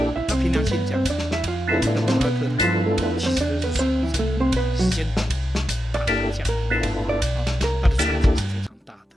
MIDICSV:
0, 0, Header, 1, 5, 480
1, 0, Start_track
1, 0, Tempo, 385852
1, 831, Time_signature, 4, 2, 24, 8
1, 10781, End_track
2, 0, Start_track
2, 0, Title_t, "Hollow-body jazz guitar"
2, 0, Program_c, 0, 26
2, 0, Note_on_c, 0, 62, 69
2, 0, Note_on_c, 0, 74, 88
2, 191, Note_off_c, 0, 74, 0
2, 196, Note_on_c, 0, 76, 104
2, 199, Note_off_c, 0, 62, 0
2, 210, Note_on_c, 0, 64, 82
2, 354, Note_off_c, 0, 76, 0
2, 361, Note_off_c, 0, 64, 0
2, 389, Note_on_c, 0, 72, 88
2, 400, Note_on_c, 0, 60, 70
2, 670, Note_off_c, 0, 72, 0
2, 676, Note_off_c, 0, 60, 0
2, 687, Note_on_c, 0, 69, 92
2, 693, Note_on_c, 0, 57, 74
2, 839, Note_off_c, 0, 69, 0
2, 842, Note_off_c, 0, 57, 0
2, 881, Note_on_c, 0, 59, 76
2, 889, Note_on_c, 0, 71, 96
2, 1156, Note_off_c, 0, 59, 0
2, 1160, Note_off_c, 0, 71, 0
2, 1165, Note_on_c, 0, 72, 87
2, 1175, Note_on_c, 0, 60, 71
2, 1318, Note_off_c, 0, 72, 0
2, 1323, Note_off_c, 0, 60, 0
2, 1365, Note_on_c, 0, 74, 88
2, 1373, Note_on_c, 0, 62, 62
2, 1638, Note_off_c, 0, 74, 0
2, 1642, Note_off_c, 0, 62, 0
2, 1649, Note_on_c, 0, 64, 72
2, 1651, Note_on_c, 0, 76, 93
2, 1799, Note_off_c, 0, 64, 0
2, 1801, Note_off_c, 0, 76, 0
2, 1838, Note_on_c, 0, 77, 101
2, 1840, Note_on_c, 0, 65, 86
2, 2113, Note_off_c, 0, 77, 0
2, 2115, Note_off_c, 0, 65, 0
2, 2134, Note_on_c, 0, 76, 90
2, 2142, Note_on_c, 0, 64, 73
2, 2281, Note_off_c, 0, 76, 0
2, 2285, Note_off_c, 0, 64, 0
2, 2323, Note_on_c, 0, 62, 70
2, 2325, Note_on_c, 0, 74, 91
2, 2587, Note_on_c, 0, 72, 89
2, 2592, Note_off_c, 0, 62, 0
2, 2595, Note_off_c, 0, 74, 0
2, 2597, Note_on_c, 0, 60, 72
2, 2747, Note_off_c, 0, 72, 0
2, 2752, Note_off_c, 0, 60, 0
2, 2793, Note_on_c, 0, 71, 93
2, 2801, Note_on_c, 0, 59, 74
2, 3071, Note_off_c, 0, 71, 0
2, 3073, Note_on_c, 0, 62, 52
2, 3075, Note_off_c, 0, 59, 0
2, 3079, Note_on_c, 0, 50, 42
2, 3231, Note_off_c, 0, 62, 0
2, 3232, Note_off_c, 0, 50, 0
2, 3272, Note_on_c, 0, 53, 62
2, 3277, Note_on_c, 0, 65, 78
2, 3551, Note_off_c, 0, 53, 0
2, 3552, Note_off_c, 0, 65, 0
2, 3561, Note_on_c, 0, 69, 88
2, 3571, Note_on_c, 0, 57, 64
2, 3714, Note_off_c, 0, 69, 0
2, 3719, Note_off_c, 0, 57, 0
2, 3766, Note_on_c, 0, 71, 86
2, 3774, Note_on_c, 0, 59, 65
2, 4039, Note_off_c, 0, 71, 0
2, 4040, Note_off_c, 0, 59, 0
2, 4053, Note_on_c, 0, 60, 70
2, 4057, Note_on_c, 0, 72, 92
2, 4201, Note_off_c, 0, 60, 0
2, 4201, Note_off_c, 0, 72, 0
2, 4237, Note_on_c, 0, 74, 99
2, 4240, Note_on_c, 0, 62, 85
2, 4512, Note_off_c, 0, 74, 0
2, 4515, Note_off_c, 0, 62, 0
2, 4525, Note_on_c, 0, 71, 83
2, 4530, Note_on_c, 0, 59, 70
2, 4677, Note_off_c, 0, 59, 0
2, 4677, Note_off_c, 0, 71, 0
2, 4717, Note_on_c, 0, 72, 108
2, 4730, Note_on_c, 0, 60, 87
2, 4993, Note_off_c, 0, 72, 0
2, 4999, Note_off_c, 0, 60, 0
2, 5011, Note_on_c, 0, 64, 63
2, 5022, Note_on_c, 0, 52, 51
2, 5159, Note_off_c, 0, 64, 0
2, 5165, Note_off_c, 0, 52, 0
2, 5213, Note_on_c, 0, 69, 81
2, 5214, Note_on_c, 0, 57, 68
2, 5470, Note_off_c, 0, 57, 0
2, 5475, Note_on_c, 0, 60, 81
2, 5480, Note_on_c, 0, 72, 105
2, 5481, Note_off_c, 0, 69, 0
2, 5632, Note_off_c, 0, 60, 0
2, 5632, Note_off_c, 0, 72, 0
2, 5679, Note_on_c, 0, 71, 94
2, 5691, Note_on_c, 0, 59, 74
2, 5954, Note_off_c, 0, 71, 0
2, 5961, Note_off_c, 0, 59, 0
2, 5963, Note_on_c, 0, 66, 91
2, 5969, Note_on_c, 0, 54, 69
2, 6057, Note_off_c, 0, 66, 0
2, 6062, Note_off_c, 0, 54, 0
2, 7395, Note_on_c, 0, 74, 95
2, 7992, Note_off_c, 0, 74, 0
2, 8070, Note_on_c, 0, 70, 67
2, 8498, Note_off_c, 0, 70, 0
2, 8825, Note_on_c, 0, 74, 105
2, 9428, Note_off_c, 0, 74, 0
2, 9503, Note_on_c, 0, 70, 90
2, 9935, Note_off_c, 0, 70, 0
2, 10781, End_track
3, 0, Start_track
3, 0, Title_t, "Tonewheel organ"
3, 0, Program_c, 1, 16
3, 0, Note_on_c, 1, 69, 74
3, 126, Note_off_c, 1, 69, 0
3, 2084, Note_on_c, 1, 59, 67
3, 2086, Note_on_c, 1, 62, 59
3, 2095, Note_on_c, 1, 64, 62
3, 2097, Note_on_c, 1, 65, 62
3, 2102, Note_on_c, 1, 69, 72
3, 2706, Note_off_c, 1, 59, 0
3, 2707, Note_off_c, 1, 62, 0
3, 2712, Note_off_c, 1, 64, 0
3, 2713, Note_off_c, 1, 65, 0
3, 2715, Note_off_c, 1, 69, 0
3, 3217, Note_on_c, 1, 62, 61
3, 3220, Note_on_c, 1, 59, 70
3, 3229, Note_on_c, 1, 65, 61
3, 3230, Note_on_c, 1, 64, 60
3, 3235, Note_on_c, 1, 69, 77
3, 3950, Note_off_c, 1, 62, 0
3, 3951, Note_off_c, 1, 59, 0
3, 3955, Note_off_c, 1, 65, 0
3, 3956, Note_off_c, 1, 64, 0
3, 3959, Note_off_c, 1, 69, 0
3, 7557, Note_on_c, 1, 58, 60
3, 7561, Note_on_c, 1, 64, 60
3, 7564, Note_on_c, 1, 62, 57
3, 7569, Note_on_c, 1, 67, 59
3, 7571, Note_on_c, 1, 69, 66
3, 7832, Note_off_c, 1, 58, 0
3, 7834, Note_off_c, 1, 64, 0
3, 7835, Note_off_c, 1, 62, 0
3, 7838, Note_off_c, 1, 67, 0
3, 7839, Note_off_c, 1, 69, 0
3, 8340, Note_on_c, 1, 59, 79
3, 8348, Note_on_c, 1, 64, 69
3, 8350, Note_on_c, 1, 62, 72
3, 8356, Note_on_c, 1, 65, 72
3, 8358, Note_on_c, 1, 69, 80
3, 8957, Note_off_c, 1, 59, 0
3, 8961, Note_off_c, 1, 64, 0
3, 8962, Note_off_c, 1, 62, 0
3, 8965, Note_off_c, 1, 65, 0
3, 8966, Note_off_c, 1, 69, 0
3, 9933, Note_on_c, 1, 58, 73
3, 9941, Note_on_c, 1, 62, 67
3, 9941, Note_on_c, 1, 64, 65
3, 9942, Note_on_c, 1, 67, 63
3, 9948, Note_on_c, 1, 69, 76
3, 10423, Note_off_c, 1, 58, 0
3, 10427, Note_off_c, 1, 62, 0
3, 10427, Note_off_c, 1, 64, 0
3, 10428, Note_off_c, 1, 67, 0
3, 10430, Note_off_c, 1, 69, 0
3, 10781, End_track
4, 0, Start_track
4, 0, Title_t, "Tonewheel organ"
4, 0, Program_c, 2, 16
4, 0, Note_on_c, 2, 34, 76
4, 160, Note_off_c, 2, 34, 0
4, 187, Note_on_c, 2, 34, 41
4, 270, Note_off_c, 2, 34, 0
4, 353, Note_on_c, 2, 36, 93
4, 817, Note_off_c, 2, 36, 0
4, 828, Note_on_c, 2, 43, 78
4, 1294, Note_off_c, 2, 43, 0
4, 1307, Note_on_c, 2, 40, 85
4, 1773, Note_off_c, 2, 40, 0
4, 1784, Note_on_c, 2, 41, 84
4, 2251, Note_off_c, 2, 41, 0
4, 2264, Note_on_c, 2, 45, 98
4, 2731, Note_off_c, 2, 45, 0
4, 2742, Note_on_c, 2, 47, 83
4, 3210, Note_off_c, 2, 47, 0
4, 3229, Note_on_c, 2, 43, 90
4, 3693, Note_off_c, 2, 43, 0
4, 3703, Note_on_c, 2, 41, 79
4, 4170, Note_off_c, 2, 41, 0
4, 4185, Note_on_c, 2, 40, 96
4, 4651, Note_off_c, 2, 40, 0
4, 4671, Note_on_c, 2, 38, 85
4, 5134, Note_off_c, 2, 38, 0
4, 5154, Note_on_c, 2, 36, 85
4, 5616, Note_off_c, 2, 36, 0
4, 5626, Note_on_c, 2, 35, 87
4, 6092, Note_off_c, 2, 35, 0
4, 6108, Note_on_c, 2, 33, 97
4, 6574, Note_off_c, 2, 33, 0
4, 6592, Note_on_c, 2, 36, 89
4, 7056, Note_off_c, 2, 36, 0
4, 7073, Note_on_c, 2, 34, 86
4, 7537, Note_off_c, 2, 34, 0
4, 7555, Note_on_c, 2, 31, 85
4, 8018, Note_off_c, 2, 31, 0
4, 8031, Note_on_c, 2, 33, 98
4, 8496, Note_off_c, 2, 33, 0
4, 8501, Note_on_c, 2, 31, 86
4, 8971, Note_off_c, 2, 31, 0
4, 8984, Note_on_c, 2, 35, 88
4, 9453, Note_off_c, 2, 35, 0
4, 9460, Note_on_c, 2, 36, 88
4, 9931, Note_off_c, 2, 36, 0
4, 9935, Note_on_c, 2, 38, 97
4, 10409, Note_off_c, 2, 38, 0
4, 10420, Note_on_c, 2, 43, 85
4, 10781, Note_off_c, 2, 43, 0
4, 10781, End_track
5, 0, Start_track
5, 0, Title_t, "Drums"
5, 353, Note_on_c, 9, 36, 19
5, 354, Note_on_c, 9, 44, 61
5, 354, Note_on_c, 9, 51, 64
5, 478, Note_off_c, 9, 36, 0
5, 479, Note_off_c, 9, 44, 0
5, 479, Note_off_c, 9, 51, 0
5, 663, Note_on_c, 9, 51, 48
5, 788, Note_off_c, 9, 51, 0
5, 828, Note_on_c, 9, 51, 61
5, 830, Note_on_c, 9, 36, 27
5, 952, Note_off_c, 9, 51, 0
5, 955, Note_off_c, 9, 36, 0
5, 1310, Note_on_c, 9, 36, 26
5, 1312, Note_on_c, 9, 44, 55
5, 1312, Note_on_c, 9, 51, 65
5, 1434, Note_off_c, 9, 36, 0
5, 1436, Note_off_c, 9, 44, 0
5, 1436, Note_off_c, 9, 51, 0
5, 1473, Note_on_c, 9, 38, 31
5, 1597, Note_off_c, 9, 38, 0
5, 1632, Note_on_c, 9, 38, 43
5, 1756, Note_off_c, 9, 38, 0
5, 1787, Note_on_c, 9, 36, 19
5, 1788, Note_on_c, 9, 51, 67
5, 1912, Note_off_c, 9, 36, 0
5, 1912, Note_off_c, 9, 51, 0
5, 2265, Note_on_c, 9, 44, 53
5, 2265, Note_on_c, 9, 51, 65
5, 2266, Note_on_c, 9, 36, 22
5, 2390, Note_off_c, 9, 44, 0
5, 2390, Note_off_c, 9, 51, 0
5, 2391, Note_off_c, 9, 36, 0
5, 2434, Note_on_c, 9, 38, 27
5, 2559, Note_off_c, 9, 38, 0
5, 2583, Note_on_c, 9, 51, 51
5, 2592, Note_on_c, 9, 38, 45
5, 2707, Note_off_c, 9, 51, 0
5, 2716, Note_off_c, 9, 38, 0
5, 2746, Note_on_c, 9, 36, 27
5, 2749, Note_on_c, 9, 51, 65
5, 2870, Note_off_c, 9, 36, 0
5, 2873, Note_off_c, 9, 51, 0
5, 3226, Note_on_c, 9, 36, 20
5, 3228, Note_on_c, 9, 44, 64
5, 3228, Note_on_c, 9, 51, 69
5, 3350, Note_off_c, 9, 36, 0
5, 3353, Note_off_c, 9, 44, 0
5, 3353, Note_off_c, 9, 51, 0
5, 3704, Note_on_c, 9, 51, 67
5, 3705, Note_on_c, 9, 36, 24
5, 3828, Note_off_c, 9, 51, 0
5, 3829, Note_off_c, 9, 36, 0
5, 4022, Note_on_c, 9, 38, 35
5, 4147, Note_off_c, 9, 38, 0
5, 4187, Note_on_c, 9, 36, 22
5, 4187, Note_on_c, 9, 44, 57
5, 4187, Note_on_c, 9, 51, 71
5, 4311, Note_off_c, 9, 36, 0
5, 4311, Note_off_c, 9, 44, 0
5, 4311, Note_off_c, 9, 51, 0
5, 4502, Note_on_c, 9, 51, 50
5, 4626, Note_off_c, 9, 51, 0
5, 4668, Note_on_c, 9, 36, 27
5, 4669, Note_on_c, 9, 51, 66
5, 4793, Note_off_c, 9, 36, 0
5, 4794, Note_off_c, 9, 51, 0
5, 5148, Note_on_c, 9, 36, 26
5, 5150, Note_on_c, 9, 44, 59
5, 5150, Note_on_c, 9, 51, 76
5, 5273, Note_off_c, 9, 36, 0
5, 5274, Note_off_c, 9, 44, 0
5, 5274, Note_off_c, 9, 51, 0
5, 5627, Note_on_c, 9, 51, 72
5, 5629, Note_on_c, 9, 36, 28
5, 5752, Note_off_c, 9, 51, 0
5, 5753, Note_off_c, 9, 36, 0
5, 6111, Note_on_c, 9, 36, 17
5, 6113, Note_on_c, 9, 44, 58
5, 6113, Note_on_c, 9, 51, 76
5, 6235, Note_off_c, 9, 36, 0
5, 6237, Note_off_c, 9, 44, 0
5, 6237, Note_off_c, 9, 51, 0
5, 6427, Note_on_c, 9, 38, 58
5, 6552, Note_off_c, 9, 38, 0
5, 6594, Note_on_c, 9, 36, 23
5, 6598, Note_on_c, 9, 51, 68
5, 6718, Note_off_c, 9, 36, 0
5, 6722, Note_off_c, 9, 51, 0
5, 6903, Note_on_c, 9, 38, 53
5, 7027, Note_off_c, 9, 38, 0
5, 7074, Note_on_c, 9, 36, 27
5, 7075, Note_on_c, 9, 44, 65
5, 7075, Note_on_c, 9, 51, 68
5, 7198, Note_off_c, 9, 36, 0
5, 7200, Note_off_c, 9, 44, 0
5, 7200, Note_off_c, 9, 51, 0
5, 7390, Note_on_c, 9, 51, 46
5, 7514, Note_off_c, 9, 51, 0
5, 7552, Note_on_c, 9, 36, 20
5, 7556, Note_on_c, 9, 51, 64
5, 7676, Note_off_c, 9, 36, 0
5, 7680, Note_off_c, 9, 51, 0
5, 8023, Note_on_c, 9, 44, 56
5, 8023, Note_on_c, 9, 51, 66
5, 8027, Note_on_c, 9, 36, 26
5, 8147, Note_off_c, 9, 44, 0
5, 8147, Note_off_c, 9, 51, 0
5, 8151, Note_off_c, 9, 36, 0
5, 8498, Note_on_c, 9, 51, 66
5, 8504, Note_on_c, 9, 36, 22
5, 8623, Note_off_c, 9, 51, 0
5, 8628, Note_off_c, 9, 36, 0
5, 8979, Note_on_c, 9, 44, 58
5, 8979, Note_on_c, 9, 51, 73
5, 8982, Note_on_c, 9, 36, 23
5, 9103, Note_off_c, 9, 44, 0
5, 9103, Note_off_c, 9, 51, 0
5, 9106, Note_off_c, 9, 36, 0
5, 9288, Note_on_c, 9, 38, 43
5, 9288, Note_on_c, 9, 51, 49
5, 9413, Note_off_c, 9, 38, 0
5, 9413, Note_off_c, 9, 51, 0
5, 9462, Note_on_c, 9, 36, 23
5, 9464, Note_on_c, 9, 38, 40
5, 9464, Note_on_c, 9, 51, 60
5, 9586, Note_off_c, 9, 36, 0
5, 9589, Note_off_c, 9, 38, 0
5, 9589, Note_off_c, 9, 51, 0
5, 9770, Note_on_c, 9, 36, 60
5, 9894, Note_off_c, 9, 36, 0
5, 9939, Note_on_c, 9, 36, 19
5, 9940, Note_on_c, 9, 44, 54
5, 9940, Note_on_c, 9, 51, 73
5, 10063, Note_off_c, 9, 36, 0
5, 10064, Note_off_c, 9, 44, 0
5, 10064, Note_off_c, 9, 51, 0
5, 10250, Note_on_c, 9, 36, 64
5, 10374, Note_off_c, 9, 36, 0
5, 10420, Note_on_c, 9, 36, 23
5, 10423, Note_on_c, 9, 51, 71
5, 10544, Note_off_c, 9, 36, 0
5, 10547, Note_off_c, 9, 51, 0
5, 10781, End_track
0, 0, End_of_file